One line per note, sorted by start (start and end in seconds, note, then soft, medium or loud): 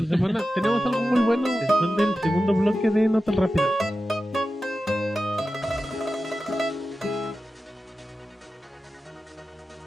0.39 0.61 C5 medium
0.62 1.14 C#3 soft
0.62 0.92 C#5 medium
0.93 1.14 C5 medium
1.14 1.57 G#3 soft
1.14 1.57 C#4 soft
1.14 1.58 E4 soft
1.14 1.45 C#5 medium
1.45 1.67 E5 medium
1.68 2.11 G#3 soft
1.68 2.11 C#4 soft
1.68 2.11 E4 soft
1.68 1.96 D#5 medium
1.99 2.15 C#5 medium
2.16 2.22 C5 soft
2.22 2.74 F#2 medium
2.22 2.72 A4 medium
2.73 3.16 A3 soft
2.73 3.17 F#4 soft
2.73 3.17 G#4 soft
3.26 3.69 A3 soft
3.26 3.70 F#4 soft
3.26 3.70 G#4 medium
3.58 3.79 C#5 medium
3.80 4.32 G#2 medium
3.80 3.88 E5 medium
4.10 4.16 D#5 medium
4.33 4.75 C#4 soft
4.33 4.76 E4 soft
4.33 4.76 G#4 soft
4.33 4.42 C#5 medium
4.62 4.84 C5 medium
4.87 5.38 G#2 medium
4.87 5.14 C5 medium
5.16 5.38 D#5 medium
5.38 5.92 C#3 medium
5.38 5.46 E5 medium
5.47 5.53 E5 soft
5.54 5.62 E5 medium
5.63 5.69 E5 soft
5.70 5.77 E5 medium
5.78 5.83 E5 soft
5.84 5.90 E5 soft
5.91 6.36 C#4 soft
5.91 6.37 E4 soft
5.91 6.37 G#4 soft
5.91 5.98 E5 soft
6.01 6.06 E5 soft
6.07 6.13 E5 soft
6.14 6.22 E5 soft
6.25 6.30 E5 soft
6.31 6.37 E5 soft
6.40 6.45 E5 soft
6.46 6.92 C#4 soft
6.46 6.92 E4 soft
6.46 6.92 G#4 soft
6.46 6.51 E5 medium
6.52 6.58 E5 soft
6.60 6.67 E5 medium
7.01 7.30 C#3 soft
7.01 7.30 G#3 soft
7.01 7.30 C#4 soft
7.01 7.31 E4 soft
7.01 7.31 G#4 soft
7.01 7.29 E5 medium